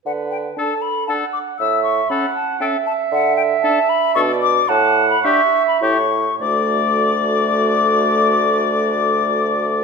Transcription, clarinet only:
X:1
M:3/4
L:1/8
Q:1/4=111
K:D
V:1 name="Clarinet"
B2 A2 f2 | e2 f2 e2- | e4 d2 | f2 e2 c z |
F6- | F6 |]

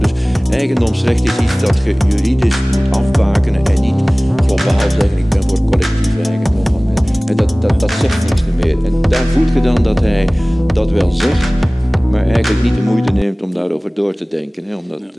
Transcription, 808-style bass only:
X:1
M:4/4
L:1/16
Q:1/4=145
K:Em
V:1 name="808-style bass" clef=bass
B,,,2 C,, B,,,2 z2 F,,3 B,,,2 B,, F,,3 | C,,3 C,,4 C,,6- C,, C,,2 | C,,3 C,,2 G,,2 C,,2 C, C,,2 C, C,,3 | A,,,3 A,,,4 A,,,4 z3 A,,,2 |
A,,,2 B,,, A,,,2 z2 E,,3 A,,,2 A,, E,,3 | E,,,3 E,,,4 E,,,6- E,,, E,,,2 | E,,,3 E,,,2 B,,,2 E,,,2 E,, E,,,2 E,, E,,,3 | B,,,3 B,,,4 B,,,4 z3 B,,,2 |]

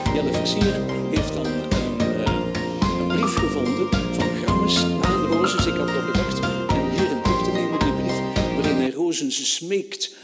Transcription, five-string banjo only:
X:1
M:4/4
L:1/8
Q:1/4=108
K:Eb
V:1 name="Five-string banjo"
[egc'] e g c' e g c' e | f b c' f b c' f b | c' f b c' f b c' f | e g c' e g c' e g |]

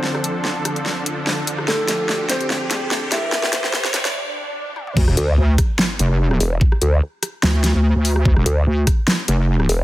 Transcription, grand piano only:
X:1
M:4/4
L:1/8
Q:"Swing 16ths" 1/4=146
K:Dm
V:1 name="Grand piano"
[Cc]8 | [A,A]3 [Cc]4 [Ee]- | [Ee]4 z4 | z8 |
z8 | z8 |]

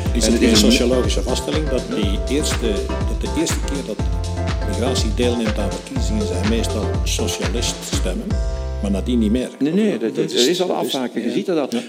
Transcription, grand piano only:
X:1
M:4/4
L:1/16
Q:"Swing 16ths" 1/4=122
K:Cmix
V:1 name="Grand piano"
[C,EGBce]3 [C,EGBce]2 [C,EGBce] z [C,EGBcd]2 z [C,EGBca] z2 [C,EGBce] z2 | [C,EGBce]3 [C,EGBce]2 [C,EGBce] z [C,EGBcd]2 z [C,EGBca] z2 [F,EGBce] z2 | [F,EFAce]3 [F,EFAce]2 [F,EFAce] z [F,EFAcd]2 z [F,EFAcg] z2 [F,EFAce] z2 | [F,EFAce]3 [F,EFAce]2 [F,EFAce] z [F,EFAcd]2 z [F,EFAcg] z2 [F,EFAce] z2 |
[EGBce] z2 [EGBce]12- [EGBce]- | [EGBce]16 |]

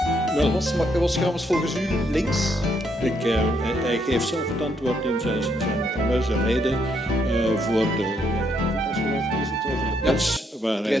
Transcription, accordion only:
X:1
M:4/4
L:1/8
Q:"Swing" 1/4=162
K:Bphr
V:1 name="Accordion"
z8 | z8 | z G2 A F2 G A | [K:G] z2 c _B =B c d f |
e G B d e f d ^c | (3c e g b a g B e g | f g a a3 c _B |]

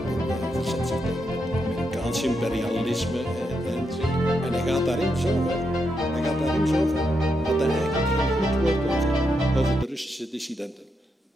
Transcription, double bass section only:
X:1
M:4/4
L:1/16
Q:1/4=122
K:F
V:1 name="Double bass section" clef=bass
E,,, z E,,, z E,,, z E,,, z F,,, z F,,, z F,,, z F,,, z | B,,, z B,,, z B,,, z B,,, z F,,, z F,,, z F,,, z F,,, z | F,,,4 F,,,4 F,,,4 F,,,4 | _E,,4 E,,4 E,,4 E,,4 |
C,,4 C,,4 C,,4 C,,4 |]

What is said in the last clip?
hij verzet zich tegen dat Amerikaans imperialisme en, en, en hij gaat daarin zover, hij gaat daarin zover dat hij eigenlijk geen goed woord heeft over de Russische dissidenten.